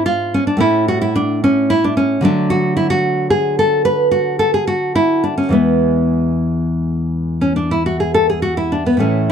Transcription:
0.00 0.56 G#2 medium
0.00 0.57 B3 soft
0.06 0.33 F4 medium
0.34 0.47 C#4 medium
0.47 0.60 D4 medium
0.57 2.18 A2 medium
0.57 2.19 A3 soft
0.57 1.15 C#4 soft
0.57 0.88 E4 medium
0.88 1.01 F#4 medium
1.01 1.16 E4 medium
1.16 1.43 D4 medium
1.44 1.70 C#4 medium
1.70 1.84 E4 medium
1.84 1.97 D4 medium
1.97 2.23 C#4 medium
2.21 5.47 D3 medium
2.21 5.47 F#3 soft
2.21 5.48 A3 soft
2.21 2.50 D4 medium
2.50 2.76 F#4 medium
2.77 2.90 E4 medium
2.90 3.29 F#4 medium
3.30 3.56 G#4 medium
3.59 3.84 A4 medium
3.85 4.11 B4 medium
4.11 4.38 F#4 medium
4.39 4.53 A4 medium
4.54 4.67 G#4 medium
4.67 4.95 F#4 medium
4.95 5.23 E4 medium
5.24 5.37 D4 medium
5.38 5.52 C#4 medium
5.49 8.95 E2 soft
5.49 8.95 E3 soft
5.49 8.96 G#3 soft
5.49 7.37 B3 medium
7.41 7.56 C#4 medium
7.56 7.70 D4 medium
7.71 7.85 E4 medium
7.86 8.00 F#4 medium
8.00 8.14 G#4 medium
8.14 8.29 A4 medium
8.30 8.42 G#4 medium
8.42 8.57 F#4 medium
8.57 8.72 E4 medium
8.72 8.86 D4 medium
8.86 9.00 B3 medium
8.97 9.31 A2 soft
8.97 9.31 E3 soft
8.97 9.31 A3 soft
8.97 9.28 C#4 medium

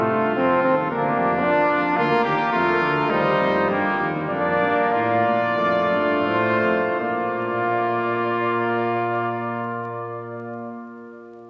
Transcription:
0.00 0.10 A2 medium
0.00 0.36 A3 loud
0.00 0.35 F4 medium
0.00 0.88 F4 medium
0.11 0.39 G2 medium
0.36 0.63 F2 medium
0.36 0.63 C4 loud
0.36 0.89 A4 medium
0.64 0.90 D#2 medium
0.64 0.76 C4 medium
0.90 1.16 D2 medium
0.90 1.44 A#3 loud
0.90 1.98 D4 loud
0.90 1.02 A#4 medium
1.17 1.43 F2 medium
1.17 1.46 G4 medium
1.43 1.97 F2 medium
1.43 1.97 D4 loud
1.43 1.98 F4 medium
1.97 2.11 D2 medium
1.97 2.52 A#3 loud
1.97 2.24 F4 loud
1.97 2.06 A#4 medium
2.04 2.12 A4 medium
2.10 3.10 A#4 medium
2.24 2.38 D#2 medium
2.24 2.52 G4 loud
2.53 2.84 F2 medium
2.53 3.12 A3 loud
2.53 3.11 F4 loud
2.82 3.10 D2 medium
3.10 3.39 D#2 medium
3.10 3.98 G3 loud
3.10 3.69 D#4 loud
3.10 3.71 C5 loud
3.40 3.69 F2 medium
3.69 3.83 G2 medium
3.69 4.07 A#3 loud
3.69 4.08 G4 medium
4.00 4.29 D#2 medium
4.29 4.60 F2 medium
4.29 5.54 A#3 loud
4.29 4.94 D4 medium
4.29 4.88 D5 medium
4.61 4.75 G2 medium
4.92 5.24 A2 medium
4.92 5.58 F4 medium
4.92 6.24 D5 loud
5.26 5.58 A#2 medium
5.58 5.95 F2 medium
5.58 6.97 A3 medium
5.58 6.98 F4 loud
5.93 6.29 G2 medium
6.27 6.64 A2 medium
6.27 6.99 C5 medium
6.64 6.80 F2 medium
7.00 10.75 A#2 medium
7.00 10.74 A#3 medium
7.00 10.74 F4 medium
7.00 10.74 D5 medium

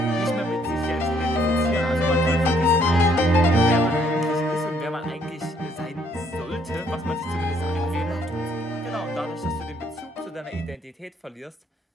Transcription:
0.00 0.46 A#2 medium
0.00 0.29 D#4 medium
0.00 0.44 G5 loud
0.09 0.29 D5 medium
0.27 0.46 D4 medium
0.27 0.46 C5 medium
0.47 0.64 A#4 medium
0.64 1.75 D#2 medium
0.64 0.99 D#4 medium
0.64 1.39 G4 medium
0.64 0.71 A#5 medium
0.83 0.90 G5 loud
1.00 1.39 C4 medium
1.00 1.07 F5 loud
1.19 1.38 G5 loud
1.36 1.73 A#3 medium
1.36 2.47 C5 medium
1.36 1.66 D#5 loud
1.65 1.72 F5 loud
1.73 2.81 E2 loud
1.73 2.80 C4 loud
1.73 1.81 E5 loud
2.01 2.10 D5 loud
2.09 2.26 C5 loud
2.26 2.34 E5 loud
2.45 2.81 A#4 medium
2.45 2.53 G5 loud
2.64 2.81 A#5 loud
2.81 3.17 F2 loud
2.81 3.19 C4 loud
2.81 3.19 G#4 loud
2.81 2.89 C6 loud
3.00 3.07 G#5 loud
3.17 3.55 F2 loud
3.17 3.56 D#4 medium
3.17 3.54 C5 medium
3.17 3.25 G5 loud
3.34 3.38 A5 loud
3.44 3.48 F5 loud
3.53 3.93 A#2 loud
3.53 3.93 D4 loud
3.53 3.91 A#4 medium
3.53 3.73 G5 loud
3.71 3.90 F5 loud
3.90 4.86 D#3 medium
3.90 4.86 D#4 medium
3.90 4.85 A#4 medium
3.90 4.31 F5 medium
4.29 4.86 D#5 medium
5.03 5.11 D#3 soft
5.03 5.12 D#4 soft
5.03 5.12 G4 soft
5.03 5.11 A#5 medium
5.21 5.30 D#3 soft
5.21 5.30 D#4 soft
5.21 5.31 G4 soft
5.21 5.29 G5 medium
5.41 5.48 D#3 soft
5.41 5.48 D#4 soft
5.41 5.48 G4 soft
5.41 5.48 F5 medium
5.58 5.66 D#3 soft
5.58 5.67 D#4 soft
5.58 5.67 G4 soft
5.58 5.76 G5 medium
5.77 5.85 D#3 soft
5.77 5.86 D#4 soft
5.77 5.85 G4 soft
5.77 5.85 D#5 medium
5.95 6.03 D#3 soft
5.95 6.04 D#4 soft
5.95 6.04 G4 soft
6.04 6.15 F5 medium
6.13 6.21 E2 medium
6.13 6.22 C4 soft
6.13 6.21 A#4 soft
6.13 6.43 E5 medium
6.32 6.39 E2 soft
6.32 6.40 C4 soft
6.32 6.40 A#4 soft
6.41 6.49 D5 medium
6.49 6.57 E2 medium
6.49 6.58 C4 soft
6.49 6.58 A#4 soft
6.49 6.57 C5 medium
6.68 6.75 E2 medium
6.68 6.76 C4 soft
6.68 6.76 A#4 medium
6.68 6.86 E5 medium
6.86 6.94 E2 medium
6.86 6.94 C4 medium
6.86 6.95 A#4 soft
6.86 6.94 G5 medium
7.04 7.11 E2 medium
7.04 7.12 C4 medium
7.04 7.14 A#4 medium
7.04 7.24 A#5 medium
7.22 8.28 F2 medium
7.22 7.61 C4 medium
7.22 7.57 G#4 medium
7.22 7.38 C6 medium
7.39 7.58 G#5 medium
7.58 7.97 D4 medium
7.58 7.97 A#4 medium
7.58 7.76 G5 medium
7.76 7.84 G#5 medium
7.94 8.32 D#4 medium
7.94 8.30 C5 medium
7.94 8.02 A5 medium
8.21 8.25 F5 medium
8.30 9.23 A#2 soft
8.30 9.08 D#4 medium
8.30 8.64 A#4 soft
8.30 9.23 G5 medium
8.69 8.76 D#5 medium
8.87 9.06 D5 medium
9.06 9.25 D4 soft
9.06 9.27 C5 soft
9.26 9.44 A#4 soft
9.43 9.73 D#2 medium
9.43 9.60 A#5 medium
9.61 9.68 G5 medium
9.80 10.08 D#4 soft
9.80 10.08 G4 soft
9.80 9.88 F5 medium
9.97 10.05 G5 medium
10.16 10.44 D#4 medium
10.16 10.45 G4 soft
10.16 10.24 D#5 medium
10.44 10.51 F5 medium
10.52 10.75 E2 medium
10.52 10.60 E5 medium

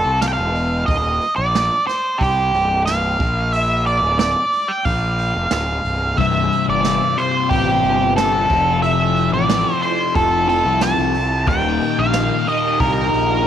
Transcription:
0.00 0.19 A4 medium
0.05 0.35 C2 medium
0.21 0.27 F5 medium
0.21 snare loud
0.21 open hi-hat medium
0.28 0.33 G5 medium
0.33 0.83 F5 medium
0.39 0.84 E1 medium
0.55 open hi-hat soft
0.86 1.19 D#1 medium
0.86 1.36 D#5 medium
0.86 kick loud
0.86 open hi-hat medium
1.21 open hi-hat soft
1.36 1.68 A#1 medium
1.36 1.87 D5 medium
1.55 snare loud
1.55 open hi-hat medium
1.87 2.21 C5 medium
1.87 snare soft
1.87 open hi-hat soft
2.18 2.51 C2 medium
2.18 2.82 G4 medium
2.18 kick loud
2.18 open hi-hat medium
2.54 3.16 C1 medium
2.54 open hi-hat soft
2.86 3.54 F5 medium
2.86 snare medium
2.86 open hi-hat medium
3.20 3.99 A#1 medium
3.20 kick medium
3.20 open hi-hat soft
3.53 3.86 E5 medium
3.53 open hi-hat medium
3.86 4.18 D5 medium
3.86 open hi-hat soft
4.02 4.33 D1 medium
4.19 4.71 D5 medium
4.19 snare loud
4.19 open hi-hat medium
4.52 open hi-hat medium
4.68 4.85 G5 medium
4.85 5.32 A#1 medium
4.85 5.52 F5 medium
4.85 kick loud
4.85 open hi-hat medium
5.18 open hi-hat soft
5.35 5.50 F1 medium
5.51 5.81 D1 medium
5.51 6.21 F5 medium
5.51 snare loud
5.51 open hi-hat medium
5.84 6.14 C1 medium
5.84 open hi-hat soft
6.16 6.49 C1 medium
6.16 7.15 C2 medium
6.16 7.16 G2 medium
6.16 8.47 F4 medium
6.16 8.47 G4 medium
6.16 8.47 C5 medium
6.16 6.64 E5 medium
6.16 kick loud
6.16 open hi-hat medium
6.21 7.15 C3 medium
6.52 open hi-hat soft
6.68 6.99 G1 medium
6.68 7.20 D5 medium
6.84 snare medium
6.84 open hi-hat medium
7.16 8.15 C2 medium
7.16 8.15 G2 medium
7.16 8.14 C3 medium
7.16 7.48 C5 medium
7.16 open hi-hat soft
7.49 7.82 A1 medium
7.49 8.12 G4 medium
7.49 kick loud
7.49 open hi-hat medium
7.83 8.46 G1 medium
7.83 open hi-hat soft
8.16 8.48 C2 medium
8.16 8.49 G2 medium
8.16 8.50 C3 medium
8.16 8.79 A4 medium
8.16 snare medium
8.16 open hi-hat medium
8.49 9.29 F1 medium
8.49 9.47 F2 medium
8.49 9.48 C3 medium
8.49 11.45 E4 medium
8.49 11.45 F4 medium
8.49 11.45 A4 medium
8.49 kick medium
8.49 open hi-hat soft
8.53 9.49 F3 medium
8.82 9.29 E5 loud
8.82 open hi-hat medium
9.16 open hi-hat soft
9.32 9.63 A1 medium
9.32 9.84 D5 medium
9.48 10.46 F2 medium
9.48 10.47 C3 medium
9.48 10.46 F3 medium
9.48 snare loud
9.48 open hi-hat medium
9.82 10.15 C5 medium
9.82 open hi-hat soft
10.15 10.62 F1 medium
10.15 10.48 A4 medium
10.15 kick loud
10.15 open hi-hat medium
10.47 11.14 F2 medium
10.47 11.13 C3 medium
10.47 11.12 F3 medium
10.47 10.83 A4 medium
10.47 open hi-hat soft
10.65 10.96 C2 medium
10.81 11.48 A5 loud
10.81 snare medium
10.81 open hi-hat medium
10.98 11.44 C2 medium
11.14 open hi-hat soft
11.46 11.78 D#1 medium
11.46 12.45 D#2 medium
11.46 12.46 A#2 medium
11.46 13.47 D#4 medium
11.46 13.47 G4 medium
11.46 13.47 A#4 medium
11.46 11.99 G5 loud
11.46 kick loud
11.46 open hi-hat medium
11.51 12.45 D#3 medium
11.81 open hi-hat soft
11.99 12.29 A#1 medium
11.99 12.48 F5 medium
12.13 snare loud
12.13 open hi-hat medium
12.46 13.44 D#2 medium
12.46 13.45 A#2 medium
12.46 13.44 D#3 medium
12.46 12.79 D#5 medium
12.46 open hi-hat soft
12.80 13.11 C2 medium
12.80 13.47 A#4 medium
12.80 kick loud
12.80 open hi-hat medium
13.13 13.47 A#1 medium
13.13 open hi-hat soft

